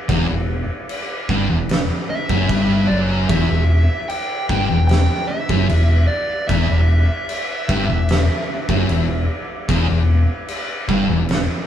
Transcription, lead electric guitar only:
2.10 E5
2.87 D5
3.29 E5
4.08 G5
4.88 G5
5.27 E5
6.07 D5
6.48 E5

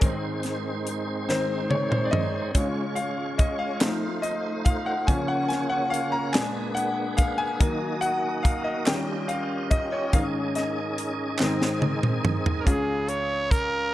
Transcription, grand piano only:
Already playing: G#4
0.01 G#2 D#3 C4
1.29 G#2 D#3 C4 C5
1.70 C#5
1.91 C5
2.05 D5
2.11 D#5
2.54 C#3 G#3 F4 C#5
2.95 F5
3.38 D#5
3.59 F5
3.81 F3 A3 D#4
4.22 D#5
4.65 F5
4.86 F#5
5.07 C#3 F3 C#4 G#5
5.28 F#5
5.48 G#5
5.70 F#5
5.90 F5
6.12 A#5
6.33 A#2 G#3 D4 G#5
6.75 F#5
7.17 F5
7.38 G#5
7.60 D#3 F#3 A#3
8.01 F#5
8.43 F5
8.64 D#5
8.86 D#3 G3 C#4 G5
9.28 F5
9.71 D#5
9.92 C#5
10.13 G#2 D#3 C#4 F5
10.56 D#5
11.39 G#2 D#3 C4
12.64 C#2 C#3 C#4 F4
12.70 G#4

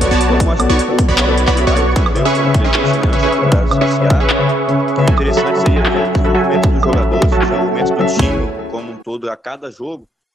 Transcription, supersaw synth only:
0.01 B3 F#4 C#5 D5 C#6
0.11 B3 F#4 C#5 D5 A5
0.69 B3 F#4 C#5 D5 C#6
1.08 B3 F#4 C#5 D5 B5
1.47 B3 F#4 C#5 D5 B5
1.67 B3 F#4 C#5 D5 C#6
1.96 C#4 G#4 B4 E5 C#6
2.25 C#4 G#4 B4 E5 C#6
2.64 C#4 G#4 B4 E5 C#6
3.13 C#4 G#4 B4 E5 C#6
3.23 C#4 G#4 B4 E5 C#6
3.81 C#4 G#4 B4 E5 C#6
4.20 C#4 G#4 B4 E5 C#6
5.08 F#3 F#4 A4 E5 G#5
5.37 F#3 F#4 A4 E5 B5
5.76 F#3 F#4 A4 E5 G#5
6.25 F#3 F#4 A4 E5 B5
6.35 F#3 F#4 A4 E5 G#5
6.93 F#3 F#4 A4 E5 B5
7.32 F#3 F#4 A4 E5 A5
8.19 A3 E4 B4 C#5 G#5

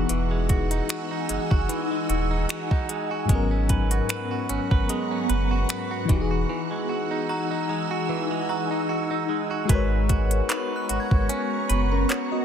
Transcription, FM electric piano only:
Already playing: E3 D#4 F#4 G#4
3.25 G#2 F#3
3.30 B3 C#4
3.35 A#4
6.05 E3 D#4
6.12 F#4 G4
6.21 G#4
9.65 G#3 F#4
9.70 A#4 B4
9.75 C#5
11.92 C#4 A#4
12.10 C#5
12.32 F#4 D#5

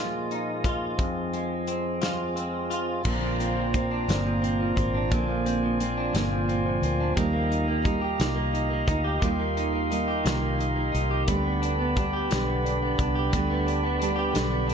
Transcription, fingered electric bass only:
3.05 A#1
4.08 G1
4.77 G#1
5.12 A#1
6.14 G1
6.82 D2
7.17 D#2
8.20 C2
8.88 D2
9.22 D#2
10.25 C2
10.94 C2
11.28 D2
12.32 B1
12.99 C2
13.33 D2
14.36 B1

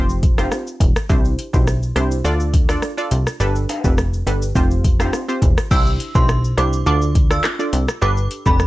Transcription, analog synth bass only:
Already playing: F1
0.80 E1
1.10 C2
1.54 B1
1.96 C2
2.25 D2
3.11 C2
3.40 G1
3.84 F1
4.27 G1
4.55 F1
5.42 E1
5.71 C2
6.15 B1
6.58 C2
6.86 D2
7.73 C2
8.02 G1
8.46 F1

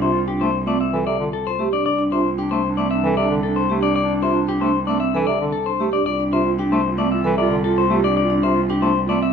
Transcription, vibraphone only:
0.01 F4
0.27 D4
0.67 C4
0.93 A4
1.59 G4
1.73 D4
1.98 D4
2.12 F4
2.38 D4
2.78 C4
3.04 A4
3.70 G4
3.83 D4
4.09 D4
4.22 F4
4.48 D4
4.88 C4
5.14 A4
5.80 G4
5.93 D4
6.19 D4
6.32 F4
6.58 D4
6.98 C4
7.24 A4
7.64 F4
7.90 G4
8.04 D4
8.30 D4
8.43 F4
8.70 D4
9.09 C4

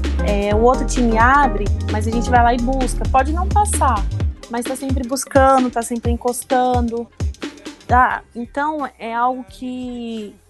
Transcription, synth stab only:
0.19 F3 C#4 C5
0.51 G#3 D#4 G4 A#4
0.74 G#3 D#4 G4 A#4
1.11 G#3 D#4 G4 C5
1.43 G#3 D#4 G4 D#5
2.12 F3 C#4 G#4
2.27 F3 C#4 G#4

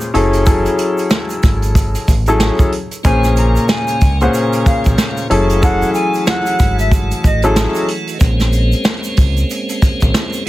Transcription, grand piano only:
0.14 F#3 C#4 E4 G#4 A4
0.46 F#3 C#4 E4 G#4 A4
2.28 F#3 C#4 E4 G#4 A4
3.05 A#2 A#3 C#4 G#4 C5
4.21 A#2 A#3 C#4 G#4 C5
5.30 F#3 C#4 E4 G#4 A4
5.62 F#3 C#4 E4 G#4 A4
7.44 F#3 C#4 E4 G#4 A4

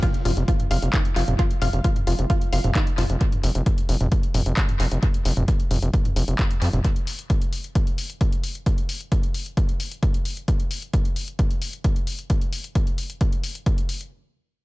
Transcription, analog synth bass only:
0.25 F1
0.37 F1
0.71 F1
0.82 F1
1.16 F1
1.28 F1
1.62 F1
1.73 F1
2.07 F1
2.19 F1
2.53 F1
2.64 F1
2.98 F1
3.10 F1
3.44 F1
3.55 F1
3.89 F1
4.01 F1
4.34 F1
4.46 F1
4.80 F1
4.92 F1
5.25 F1
5.37 F1
5.71 F1
5.82 F1
6.16 F1
6.28 F1
6.62 F2
6.73 F1

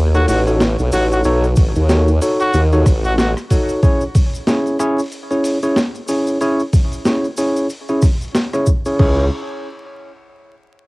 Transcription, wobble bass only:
Already playing: D#2
0.28 A1
0.79 B1
0.93 A1
1.25 B1
1.57 A1
1.76 D#2
2.54 D#2
2.86 A1
8.99 C#2

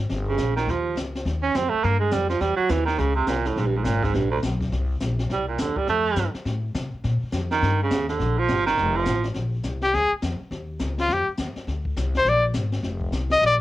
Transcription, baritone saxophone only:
0.28 C#3
0.56 D#3
0.70 F3
1.43 C#4
1.56 C4
1.70 A3
1.84 A#3
2.00 G#3
2.12 G3
2.29 F3
2.41 G3
2.56 F#3
2.70 E3
2.86 D#3
2.99 C#3
3.16 C3
3.29 A#2
3.47 A2
3.60 G#2
3.66 G2
3.77 G#2
3.84 A#2
4.04 G#2
4.15 G2
4.31 D2
5.33 G3
5.48 A#2
5.60 D3
5.77 G3
5.89 A3
7.52 D#3
7.83 C#3
8.09 D3
8.39 F3
8.67 D#3
8.96 F3

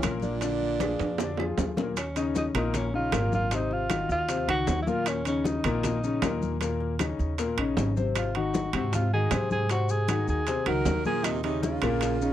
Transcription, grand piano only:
0.03 A#2 A#3 A#4
0.42 D3 D4 D5
0.80 F3 F4 G#4
1.19 D3 D4 D5
1.39 F3 F4 G#4
1.77 A#2 A#3 A#4
2.16 C#3 C#4 D#4
2.55 A#2 A#3 A#4
2.94 C#3 C#4 D#4
3.12 A#2 A#3 A#4
3.52 C3 C4 C5
3.89 D#3 D#4 F#4
4.29 C3 C4 C5
4.48 D#3 D#4 F#4
4.87 A#2 A#3 A#4
5.26 C#3 C#4 D#4
5.65 A#2 A#3 A#4
6.04 C#3 C#4 D#4
6.23 A#2 A#3 A#4
6.62 A#2 A#3 A#4
7.00 C#3 C#4 D#4
7.39 A#2 A#3 A#4
7.59 C#3 C#4 D#4
7.96 C3 C4 C5
8.36 D#3 D#4 F#4
8.74 C3 C4 C5
9.13 D#3 D#4 F#4
9.32 C3 C4 C5
9.71 C3 C4 C5
10.09 D#3 D#4 F#4
10.47 C3 C4 C5
10.67 D#3 D#4 F#4
11.05 A#2 A#3 A#4
11.44 C#3 C#4 D#4
11.83 A#2 A#3 A#4
12.22 C#3 C#4 D#4

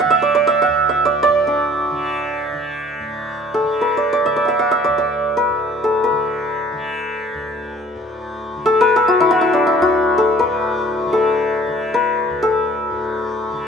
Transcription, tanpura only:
Already playing: D2 A2 D3
0.04 D3
0.67 D2
1.28 A2
1.90 D3
2.52 D3
3.00 A2
3.62 D3
4.25 D3
4.87 D2
5.49 A2
6.11 D3
6.72 D3
7.34 D2
7.96 A2
8.56 D3
9.19 D3
9.80 D2
10.42 A2
11.04 D3
11.67 D3
12.29 D2
12.91 A2
13.52 D3

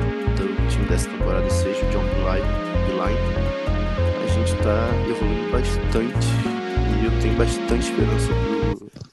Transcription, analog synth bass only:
0.27 A#1
0.58 A#1
0.89 A#1
1.19 F1
1.50 F2
1.81 F1
2.12 F1
2.43 F1
2.74 F1
3.05 F1
3.36 F1
3.67 F1
3.98 F2
4.29 F1
4.60 F1
4.90 F1
5.21 F1
5.52 F1
5.83 F1
6.14 A#1
6.45 A#2
6.76 A#1
7.07 A#1
7.38 A#1
7.69 A#1
8.00 A#1
8.31 A#1
8.62 A#1

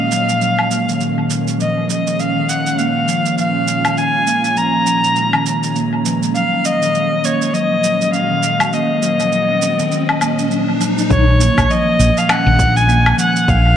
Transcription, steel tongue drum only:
Already playing: A#3
0.12 F#3
0.30 F3
0.42 F#3
0.71 A#3
0.88 D#3
1.01 D#3
1.18 D#3
1.30 D#3
1.59 F3
1.77 F3
1.89 F3
2.07 F3
2.19 C#4
2.36 D#3
2.49 D#3
2.79 A#3
3.08 F3
3.26 F3
3.38 F3
3.56 F3
3.68 C#4
3.85 D#3
3.97 D#3
4.27 A#3
4.57 F3
4.74 F3
4.87 F3
5.04 F3
5.16 C#4
5.34 D#3
5.46 D#3
5.76 A#3
6.05 F3
6.22 F3
6.34 F#3
6.52 F#3
6.64 C#4
6.82 D#3
6.94 D#3
7.24 A#3
7.54 F#3
7.71 F3
7.83 F#3
8.01 F#3
8.13 C#4
8.31 D#3
8.43 D#3
8.73 A#3
9.02 F#3
9.20 F3
9.32 F#3
9.50 F#3
9.62 C#4
9.79 D#3
9.92 D#3
10.22 A#3
10.51 F#3
10.68 F3
10.80 F#3
10.98 F#3
11.10 D#3
11.40 A#3
11.69 F3
11.87 F3
11.99 F3
12.16 F3
12.29 C#4
12.46 D#3
12.58 D#3
12.88 A#3
13.18 F3
13.35 F3
13.47 F3
13.65 F3

